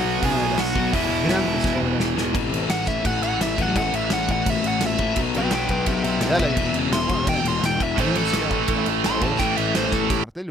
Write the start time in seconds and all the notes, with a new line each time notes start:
Already playing: B2 F#3 B3 F#4 F#5
0.04 B1
0.23 B1 G#4 G#5, kick, open hi-hat
0.41 B1
0.58 B1 F#4 F#5, snare, open hi-hat
0.74 B1 F#3 B3, kick
0.78 B2
0.91 E1 E2 B2 E3 E4, kick, open hi-hat
0.96 E5
1.09 E1
1.27 E1 E4 E5, snare, open hi-hat
1.46 E1
1.64 E1, kick, snare
1.81 E1
1.98 E1, snare
2.15 E1 E2 B2 E3, snare
2.33 A1 A2 E3 A3, kick, crash
2.52 A1, crash
2.69 A1 F#5, snare, crash
2.87 A1 E5, kick, crash
3.05 A1 F#5, kick, crash
3.22 A1 F#5, crash
3.39 A1 E5, snare, crash
3.58 A1 A2 E3 A3, kick, crash
3.62 F#5
3.75 A1 A2 E3 F#5, kick, crash
3.79 A3
3.93 A1 E5, crash
4.10 A1 F#5, snare, crash
4.28 A1 F#5, kick, crash
4.46 A1 E5, kick, crash
4.63 A1, crash
4.68 F#5
4.81 A1, snare, crash
4.86 E5
4.98 A1 A2 E3 A3, kick, crash
5.16 B1 B2 F#3, kick, crash
5.21 B3
5.34 B1 B4 G5, crash
5.51 B1 B4 G5, snare, crash
5.69 B1 B4 G5, kick, crash
5.86 B1 G4 E5, kick, crash
6.03 B1 G4 E5, crash
6.21 B1 G4 E5, snare, crash
6.39 B1 B2 F#3 B3 E5, kick, crash
6.57 E1 E2 B2 E3, kick, crash
6.72 E1, crash
6.90 E1 C6, snare, crash
7.09 E1, kick, crash
7.27 E1 G5, kick, crash
7.43 E1, crash
7.48 C6
7.62 E1 G5, snare, crash
7.78 E1 B2 E3, kick, crash
7.82 E2 E5
7.96 A1 A2 E3 A3, kick, crash
8.00 C5
8.14 A1 A4, crash
8.33 A1, snare, crash
8.51 A1, kick, crash
8.68 A1, kick, crash
8.86 A1, crash
9.04 A1 C6, snare, crash
9.21 A1 E3 A3 A5, kick, crash
9.25 A2
9.37 A1 A2 E3 G5, kick, crash
9.41 A3
9.57 A1 E5, crash
9.75 A1 C5, snare, crash
9.92 A1 A4, kick, crash
10.10 A1 G4, kick, crash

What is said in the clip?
una de las, de las grandes obras del nuevo cine argentino. Que, bueno, le da la bienvenida, bueno, le da la bienvenida, no, anuncia esta, esta voz en el caso de Martel,